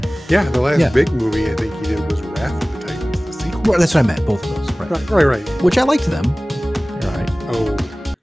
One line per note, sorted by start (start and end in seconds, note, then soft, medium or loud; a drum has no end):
0.03 0.13 D#2 loud
0.03 0.16 D#3 loud
0.03 4.13 D#3 medium
0.03 4.13 D#4 medium
0.03 4.13 F#4 medium
0.03 4.13 A#4 medium
0.03 0.15 A#4 loud
0.03 4.13 F5 medium
0.03 kick loud
0.03 closed hi-hat loud
0.03 tambourine soft
0.03 crash loud
0.16 0.22 F#3 medium
0.16 closed hi-hat soft
0.16 tambourine soft
0.29 0.39 D#2 medium
0.29 0.39 D#3 loud
0.29 0.77 G#4 loud
0.29 open hi-hat loud
0.29 high tom medium
0.29 tambourine medium
0.42 0.52 D#2 medium
0.42 0.48 A#3 loud
0.42 closed hi-hat soft
0.42 high tom medium
0.42 tambourine soft
0.55 0.65 D#2 loud
0.55 0.61 D#3 medium
0.55 kick loud
0.55 snare loud
0.55 clap loud
0.55 closed hi-hat loud
0.55 tambourine soft
0.68 0.78 F#3 loud
0.68 closed hi-hat soft
0.68 tambourine soft
0.81 0.91 D#2 loud
0.81 0.87 D#3 medium
0.81 open hi-hat loud
0.81 tambourine medium
0.94 1.04 D#2 medium
0.94 1.06 A#3 loud
0.94 closed hi-hat soft
0.94 tambourine soft
1.07 1.17 D#2 loud
1.07 1.19 D#3 loud
1.07 1.18 F#4 loud
1.07 kick loud
1.07 closed hi-hat loud
1.07 tambourine soft
1.20 1.26 F#3 medium
1.20 open hi-hat medium
1.20 tambourine soft
1.32 1.42 D#1 medium
1.32 1.43 D#3 loud
1.32 2.12 A#4 loud
1.32 open hi-hat loud
1.32 tambourine medium
1.45 1.55 D#2 medium
1.45 1.51 A#3 loud
1.45 closed hi-hat soft
1.45 tambourine soft
1.58 1.68 D#2 loud
1.58 1.64 D#3 medium
1.58 kick loud
1.58 snare loud
1.58 clap loud
1.58 closed hi-hat loud
1.58 tambourine soft
1.71 1.81 F#3 loud
1.71 closed hi-hat soft
1.71 tambourine soft
1.84 1.94 D#2 loud
1.84 1.90 D#3 medium
1.84 open hi-hat loud
1.84 tambourine medium
1.97 2.07 D#2 medium
1.97 2.10 A#3 loud
1.97 closed hi-hat soft
1.97 tambourine soft
2.10 2.20 D#2 loud
2.10 2.23 D#3 loud
2.10 2.87 G#4 loud
2.10 kick loud
2.10 closed hi-hat medium
2.10 tambourine soft
2.23 2.29 F#3 medium
2.23 closed hi-hat soft
2.23 tambourine soft
2.36 2.46 C#2 medium
2.36 2.46 D#3 loud
2.36 open hi-hat loud
2.36 high tom medium
2.36 tambourine medium
2.49 2.59 D#2 medium
2.49 2.55 A#3 loud
2.49 closed hi-hat soft
2.49 tambourine soft
2.62 2.72 A#1 loud
2.62 2.68 D#3 medium
2.62 kick loud
2.62 snare loud
2.62 clap loud
2.62 closed hi-hat medium
2.62 tambourine soft
2.75 2.85 F#3 loud
2.75 closed hi-hat soft
2.75 tambourine soft
2.88 2.98 A#1 loud
2.88 2.94 D#3 medium
2.88 3.87 F#4 loud
2.88 open hi-hat loud
2.88 tambourine medium
3.01 3.11 A#1 medium
3.01 3.13 A#3 loud
3.01 closed hi-hat soft
3.01 tambourine soft
3.14 3.24 A#1 loud
3.14 3.26 D#3 loud
3.14 kick loud
3.14 open hi-hat medium
3.14 tambourine soft
3.27 3.33 F#3 medium
3.27 closed hi-hat soft
3.27 tambourine soft
3.40 3.49 A#1 loud
3.40 3.50 D#3 loud
3.40 open hi-hat loud
3.40 tambourine medium
3.52 3.62 A#1 medium
3.52 3.58 A#3 loud
3.52 closed hi-hat soft
3.52 tambourine soft
3.65 3.75 D#2 loud
3.65 3.71 D#3 medium
3.65 kick loud
3.65 snare loud
3.65 clap loud
3.65 closed hi-hat loud
3.65 tambourine soft
3.78 3.88 F#3 loud
3.78 closed hi-hat soft
3.78 tambourine soft
3.91 4.01 D#2 medium
3.91 3.97 D#3 medium
3.91 open hi-hat loud
3.91 tambourine medium
4.04 4.14 D#2 medium
4.04 4.17 A#3 loud
4.04 closed hi-hat soft
4.04 tambourine soft
4.17 4.27 C#2 loud
4.17 4.29 C#3 loud
4.17 8.14 C#4 medium
4.17 8.14 G#4 medium
4.17 4.41 A#4 loud
4.17 8.14 F5 medium
4.17 kick loud
4.17 closed hi-hat medium
4.17 tambourine soft
4.30 4.36 G#3 medium
4.30 closed hi-hat soft
4.30 tambourine soft
4.43 4.53 C#2 medium
4.43 4.53 C#3 loud
4.43 4.91 G#4 loud
4.43 open hi-hat loud
4.43 high tom medium
4.43 tambourine medium
4.56 4.66 C#2 medium
4.56 4.62 C#4 loud
4.56 closed hi-hat soft
4.56 high tom medium
4.56 tambourine soft
4.69 4.79 C#2 loud
4.69 4.75 C#3 medium
4.69 kick loud
4.69 snare loud
4.69 clap loud
4.69 closed hi-hat medium
4.69 tambourine soft
4.82 4.92 G#3 loud
4.82 closed hi-hat soft
4.82 tambourine soft
4.95 5.04 C#2 medium
4.95 5.01 C#3 medium
4.95 open hi-hat loud
4.95 tambourine medium
5.08 5.17 C#2 medium
5.08 5.20 C#4 loud
5.08 closed hi-hat soft
5.08 tambourine soft
5.21 5.30 C#2 loud
5.21 5.33 C#3 loud
5.21 5.32 F#4 loud
5.21 kick loud
5.21 closed hi-hat loud
5.21 tambourine soft
5.34 5.40 G#3 medium
5.34 open hi-hat medium
5.34 tambourine soft
5.46 5.56 G#1 loud
5.46 5.56 C#3 loud
5.46 6.20 A#4 loud
5.46 open hi-hat loud
5.46 tambourine medium
5.59 5.69 C#2 medium
5.59 5.65 C#4 loud
5.59 closed hi-hat soft
5.59 tambourine soft
5.72 5.82 C#2 loud
5.72 5.78 C#3 medium
5.72 kick loud
5.72 snare loud
5.72 clap loud
5.72 closed hi-hat medium
5.72 tambourine soft
5.85 5.95 G#3 loud
5.85 closed hi-hat soft
5.85 tambourine soft
5.98 6.08 C#2 medium
5.98 6.04 C#3 medium
5.98 open hi-hat loud
5.98 tambourine medium
6.11 6.21 C#2 medium
6.11 6.23 C#4 loud
6.11 closed hi-hat soft
6.11 tambourine soft
6.24 6.34 C#2 loud
6.24 6.36 C#3 loud
6.24 6.98 G#4 loud
6.24 kick loud
6.24 closed hi-hat medium
6.24 tambourine soft
6.37 6.43 G#3 medium
6.37 closed hi-hat soft
6.37 tambourine soft
6.50 6.60 B1 medium
6.50 6.60 C#3 loud
6.50 open hi-hat loud
6.50 high tom medium
6.50 tambourine medium
6.63 6.73 C#2 medium
6.63 6.69 C#4 loud
6.63 closed hi-hat soft
6.63 tambourine soft
6.76 6.86 G#1 loud
6.76 6.82 C#3 medium
6.76 kick loud
6.76 snare loud
6.76 clap loud
6.76 closed hi-hat medium
6.76 tambourine soft
6.89 6.99 G#3 loud
6.89 closed hi-hat soft
6.89 tambourine soft
7.02 7.11 G#1 loud
7.02 7.08 C#3 medium
7.02 8.01 F4 loud
7.02 open hi-hat loud
7.02 tambourine medium
7.14 7.24 G#1 medium
7.14 7.27 C#4 loud
7.14 closed hi-hat soft
7.14 tambourine soft
7.27 7.37 G#1 loud
7.27 7.40 C#3 loud
7.27 kick loud
7.27 open hi-hat medium
7.27 tambourine soft
7.40 7.46 G#3 medium
7.40 closed hi-hat soft
7.40 high tom medium
7.40 tambourine soft
7.53 7.63 G#1 loud
7.53 7.63 C#3 loud
7.53 open hi-hat loud
7.53 tambourine medium
7.66 7.76 G#1 medium
7.66 7.72 C#4 loud
7.66 closed hi-hat soft
7.66 tambourine soft
7.79 7.89 C#2 loud
7.79 7.85 C#3 medium
7.79 kick loud
7.79 snare loud
7.79 clap loud
7.79 closed hi-hat medium
7.79 tambourine soft
7.92 8.02 G#3 loud
7.92 closed hi-hat soft
7.92 tambourine soft
8.05 8.14 C#2 medium
8.05 8.11 C#3 medium
8.05 open hi-hat loud
8.05 tambourine medium